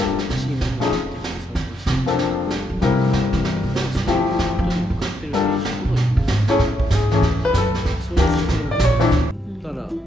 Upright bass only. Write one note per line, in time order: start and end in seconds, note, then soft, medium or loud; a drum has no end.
0.30 0.59 C3 medium
0.61 0.81 A#2 medium
1.55 1.85 D3 medium
1.86 1.99 C3 medium
2.70 2.81 F3 medium
2.82 3.11 C3 medium
3.13 3.32 D3 medium
3.33 3.62 E3 medium
3.64 3.94 C3 medium
3.95 4.07 G3 loud
4.07 4.37 D3 medium
4.39 4.58 E3 medium
4.59 4.88 F3 loud
4.90 5.20 D3 medium
5.85 6.14 B2 medium
6.17 6.28 C#3 loud
6.28 6.40 G#2 loud
6.59 6.90 A2 medium
6.91 7.21 G#2 medium
7.22 7.41 E2 medium
7.42 muted upright bass stroke soft
7.53 7.84 F#2 medium
7.85 8.16 E2 medium
8.17 8.47 D2 medium
8.48 8.79 A1 medium
8.80 9.10 A#1 loud
9.11 9.31 D2 medium